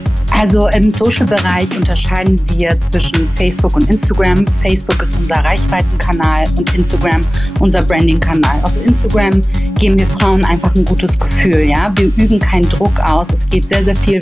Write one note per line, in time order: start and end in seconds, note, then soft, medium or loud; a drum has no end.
0.00 1.81 F#3 medium
0.00 1.81 C#4 medium
0.06 0.18 F#2 medium
0.06 kick loud
0.06 closed hi-hat medium
0.17 0.27 F#1 medium
0.17 0.23 F2 loud
0.17 open hi-hat medium
0.28 0.39 F#1 loud
0.28 0.31 F#2 medium
0.28 open hi-hat loud
0.39 closed hi-hat medium
0.50 0.53 F#2 medium
0.50 kick loud
0.50 closed hi-hat loud
0.61 0.71 F#1 medium
0.61 closed hi-hat medium
0.72 0.83 F#1 loud
0.72 0.76 F#2 medium
0.72 open hi-hat loud
0.83 closed hi-hat medium
0.94 0.98 G#2 medium
0.94 closed hi-hat medium
1.05 1.11 F#2 medium
1.05 closed hi-hat medium
1.16 1.25 F#2 medium
1.16 open hi-hat loud
1.27 1.31 C#3 medium
1.27 closed hi-hat medium
1.38 1.51 F#2 medium
1.38 clap loud
1.38 closed hi-hat medium
1.49 1.55 F2 loud
1.49 snare medium
1.49 closed hi-hat medium
1.60 1.64 F#2 medium
1.60 open hi-hat loud
1.71 snare loud
1.71 closed hi-hat medium
1.82 1.95 F#2 medium
1.82 14.13 F#3 medium
1.82 14.13 C#4 medium
1.82 kick loud
1.82 closed hi-hat loud
1.93 2.04 F#1 medium
1.93 1.99 F2 loud
1.93 closed hi-hat medium
2.04 2.15 F#1 medium
2.04 2.08 F#2 medium
2.04 open hi-hat loud
2.15 closed hi-hat medium
2.26 2.30 F#2 medium
2.26 kick loud
2.26 closed hi-hat loud
2.37 2.48 F#1 medium
2.37 closed hi-hat medium
2.48 2.59 F#1 loud
2.48 2.52 F#2 medium
2.48 open hi-hat loud
2.59 closed hi-hat medium
2.70 2.74 G#2 medium
2.70 kick loud
2.70 closed hi-hat medium
2.81 2.92 F#1 medium
2.81 2.88 F#2 medium
2.81 closed hi-hat medium
2.92 3.03 F#1 loud
2.92 3.02 F#2 medium
2.92 open hi-hat loud
3.04 3.07 C#3 medium
3.04 closed hi-hat medium
3.15 3.27 F#2 medium
3.15 kick loud
3.15 clap loud
3.15 closed hi-hat loud
3.26 3.36 F#1 medium
3.26 3.32 F2 loud
3.26 closed hi-hat medium
3.37 3.47 F#1 loud
3.37 3.40 F#2 medium
3.37 open hi-hat loud
3.48 closed hi-hat medium
3.59 3.62 F#2 medium
3.59 kick loud
3.59 closed hi-hat medium
3.70 3.80 F#1 medium
3.70 open hi-hat medium
3.81 3.92 F#1 loud
3.81 3.84 F#2 medium
3.81 open hi-hat loud
3.92 closed hi-hat medium
4.03 4.07 G#2 medium
4.03 kick loud
4.03 closed hi-hat loud
4.14 4.24 F#1 medium
4.14 4.20 F#2 medium
4.14 closed hi-hat medium
4.25 4.36 F#1 loud
4.25 4.34 F#2 medium
4.25 open hi-hat loud
4.36 4.40 C#3 medium
4.36 closed hi-hat medium
4.47 4.60 F#2 medium
4.47 kick loud
4.47 closed hi-hat medium
4.58 4.68 F#1 medium
4.58 4.64 F2 loud
4.58 closed hi-hat medium
4.69 4.80 F#1 loud
4.69 4.73 F#2 medium
4.69 kick medium
4.69 open hi-hat loud
4.80 closed hi-hat medium
4.91 4.95 F#2 medium
4.91 kick loud
4.91 clap loud
4.91 closed hi-hat loud
5.02 5.13 F#1 medium
5.02 closed hi-hat medium
5.13 5.24 F#1 loud
5.13 5.17 F#2 medium
5.13 open hi-hat loud
5.24 closed hi-hat medium
5.35 5.39 G#2 medium
5.35 kick loud
5.35 closed hi-hat loud
5.46 5.57 F#1 medium
5.46 5.52 F#2 medium
5.46 closed hi-hat medium
5.57 5.68 F#1 medium
5.57 5.66 F#2 medium
5.57 open hi-hat loud
5.68 5.72 C#3 medium
5.68 closed hi-hat medium
5.79 5.92 F#2 medium
5.79 kick loud
5.79 closed hi-hat loud
5.90 6.01 F#1 medium
5.90 5.96 F2 loud
5.90 closed hi-hat medium
6.01 6.12 F#1 loud
6.01 6.05 F#2 medium
6.01 open hi-hat loud
6.12 closed hi-hat medium
6.23 6.27 F#2 medium
6.23 kick loud
6.23 closed hi-hat medium
6.34 6.45 F#1 medium
6.34 closed hi-hat medium
6.45 6.56 F#1 loud
6.45 6.49 F#2 medium
6.45 open hi-hat loud
6.57 closed hi-hat medium
6.67 6.71 G#2 medium
6.67 kick loud
6.67 clap loud
6.67 closed hi-hat medium
6.79 6.89 F#1 medium
6.79 6.85 F#2 medium
6.79 closed hi-hat medium
6.90 7.00 F#1 loud
6.90 6.99 F#2 medium
6.90 open hi-hat loud
7.01 7.04 C#3 medium
7.01 closed hi-hat medium
7.12 7.24 F#2 medium
7.12 kick loud
7.12 closed hi-hat medium
7.23 7.33 F#1 medium
7.23 7.29 F2 loud
7.23 open hi-hat medium
7.34 7.45 F#1 loud
7.34 7.37 F#2 medium
7.34 open hi-hat loud
7.45 closed hi-hat medium
7.56 7.59 F#2 medium
7.56 kick loud
7.56 closed hi-hat medium
7.67 7.77 F#1 medium
7.67 closed hi-hat soft
7.78 7.89 F#1 loud
7.78 7.81 F#2 medium
7.78 open hi-hat loud
7.89 closed hi-hat medium
8.00 8.03 G#2 medium
8.00 kick loud
8.00 closed hi-hat medium
8.11 8.21 F#1 medium
8.11 8.17 F#2 medium
8.11 closed hi-hat medium
8.22 8.33 F#1 loud
8.22 8.31 F#2 medium
8.22 kick medium
8.22 open hi-hat loud
8.33 8.37 C#3 medium
8.33 closed hi-hat medium
8.44 8.56 F#2 medium
8.44 kick loud
8.44 clap loud
8.44 closed hi-hat medium
8.55 8.65 F#1 medium
8.55 8.61 F2 loud
8.55 closed hi-hat medium
8.66 8.77 F#1 loud
8.66 8.70 F#2 medium
8.66 open hi-hat loud
8.77 closed hi-hat medium
8.88 9.01 F#2 medium
8.88 kick loud
8.88 closed hi-hat medium
8.99 9.10 F#1 medium
8.99 9.05 F2 loud
8.99 closed hi-hat soft
9.10 9.21 F#1 loud
9.10 9.14 F#2 medium
9.10 open hi-hat loud
9.21 closed hi-hat soft
9.32 9.36 F#2 medium
9.32 kick loud
9.32 closed hi-hat medium
9.43 9.54 F#1 medium
9.43 closed hi-hat soft
9.54 9.65 F#1 loud
9.54 9.58 F#2 medium
9.54 open hi-hat loud
9.65 closed hi-hat medium
9.76 9.80 G#2 medium
9.76 kick loud
9.76 closed hi-hat medium
9.87 9.98 F#1 medium
9.87 9.93 F#2 medium
9.87 closed hi-hat soft
9.98 10.09 F#1 loud
9.98 10.08 F#2 medium
9.98 open hi-hat loud
10.09 10.13 C#3 medium
10.09 closed hi-hat medium
10.20 10.33 F#2 medium
10.20 kick loud
10.20 clap loud
10.20 closed hi-hat medium
10.31 10.42 F#1 medium
10.31 10.38 F2 loud
10.31 closed hi-hat soft
10.42 10.53 F#1 loud
10.42 10.46 F#2 medium
10.42 open hi-hat loud
10.54 closed hi-hat soft
10.65 10.68 F#2 medium
10.65 kick loud
10.65 closed hi-hat medium
10.76 10.86 F#1 medium
10.76 open hi-hat medium
10.87 10.97 F#1 loud
10.87 10.90 F#2 medium
10.87 open hi-hat loud
10.98 closed hi-hat soft
11.09 11.12 G#2 medium
11.09 kick loud
11.09 closed hi-hat medium
11.20 11.30 F#1 medium
11.20 11.26 F#2 medium
11.20 closed hi-hat medium
11.31 11.42 F#1 loud
11.31 11.40 F#2 medium
11.31 open hi-hat loud
11.42 11.45 C#3 medium
11.42 closed hi-hat medium
11.53 11.65 F#2 medium
11.53 kick loud
11.53 closed hi-hat medium
11.64 11.74 F#1 medium
11.64 11.70 F2 loud
11.64 closed hi-hat medium
11.75 11.86 F#1 loud
11.75 11.79 F#2 medium
11.75 kick medium
11.75 open hi-hat loud
11.86 closed hi-hat medium
11.97 12.01 F#2 medium
11.97 kick loud
11.97 clap loud
11.97 closed hi-hat medium
12.08 12.18 F#1 medium
12.08 closed hi-hat medium
12.19 12.30 F#1 loud
12.19 12.23 F#2 medium
12.19 open hi-hat loud
12.30 closed hi-hat medium
12.41 12.45 G#2 medium
12.41 kick loud
12.41 closed hi-hat medium
12.52 12.63 F#1 medium
12.52 12.58 F#2 medium
12.52 closed hi-hat soft
12.63 12.74 F#1 loud
12.63 12.72 F#2 medium
12.63 open hi-hat loud
12.74 12.78 C#3 medium
12.74 closed hi-hat soft
12.85 12.98 F#2 medium
12.85 kick loud
12.85 closed hi-hat medium
12.96 13.07 F#1 medium
12.96 13.02 F2 loud
12.96 closed hi-hat soft
13.07 13.18 F#1 loud
13.07 13.11 F#2 medium
13.07 open hi-hat loud
13.18 closed hi-hat medium
13.29 13.33 F#2 medium
13.29 kick loud
13.29 closed hi-hat medium
13.40 13.51 F#1 medium
13.40 closed hi-hat medium
13.51 13.62 F#1 loud
13.51 13.55 F#2 medium
13.51 open hi-hat loud
13.62 closed hi-hat medium
13.73 13.77 G#2 medium
13.73 kick loud
13.73 clap loud
13.73 closed hi-hat medium
13.84 13.95 F#1 medium
13.84 13.90 F#2 medium
13.84 closed hi-hat medium
13.95 14.06 F#1 loud
13.95 14.05 F#2 medium
13.95 open hi-hat loud
14.07 14.10 C#3 medium
14.07 closed hi-hat medium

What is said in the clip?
Also im Social-Bereich unterscheiden wir zwischen Facebook und Instagram. Facebook ist unser Reichweitenkanal und Instagram unser Branding-Kanal. Auf Instagram geben wir Frauen einfach ein gutes Gefühl. Ja, wir üben keinen Druck aus. Es geht sehr, sehr viel.